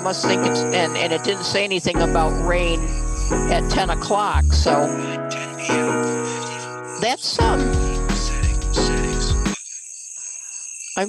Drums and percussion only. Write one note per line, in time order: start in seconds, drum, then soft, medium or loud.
7.40 kick loud
7.40 closed hi-hat medium
7.60 closed hi-hat soft
7.73 kick medium
7.73 closed hi-hat medium
7.95 closed hi-hat soft
8.10 snare loud
8.10 clap medium
8.10 closed hi-hat medium
8.27 closed hi-hat medium
8.43 kick loud
8.43 closed hi-hat medium
8.61 closed hi-hat medium
8.77 closed hi-hat medium
8.97 closed hi-hat medium
9.13 closed hi-hat medium
9.29 kick medium
9.29 closed hi-hat medium
9.46 snare loud
9.46 clap medium
9.46 closed hi-hat medium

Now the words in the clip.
must think it's, and, and it didn't say anything about rain at 10 o'clock. So 9, 10 p.m. 54 that's, um. I'm